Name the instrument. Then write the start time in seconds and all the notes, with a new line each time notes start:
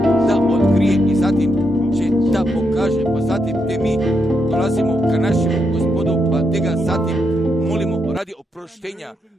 felt piano
Already playing: G1 G2 A#3 C4 D4 F4 G4 A#4 F5 G5 A#5
0.04 A#3 E4 E5
0.24 D4
0.42 A#3
0.60 G1 G2 D4 D5
0.81 D4
0.99 A#3
1.19 D4
1.36 C4
1.57 D4
1.75 A#3
1.92 D4
2.12 A#3
2.28 D2 C5
2.55 A3 A4
2.80 C4 C5
3.05 A2 F5
3.30 C4 E5
3.54 A3 F5
3.80 D2 C5
4.04 A2 A4
4.30 C4 C5
4.53 A3 F5
4.77 C4 E5
5.03 A2 F5
5.29 E2 C5
5.54 A3 A4
5.80 C4 C5
6.06 E3 E5
6.32 C4 D5
6.59 A3 E5
6.86 E2 C5 A5 C6
6.92 E6
7.16 E3 A4
7.45 C4 C5
7.73 A3 E5
8.04 C4 D5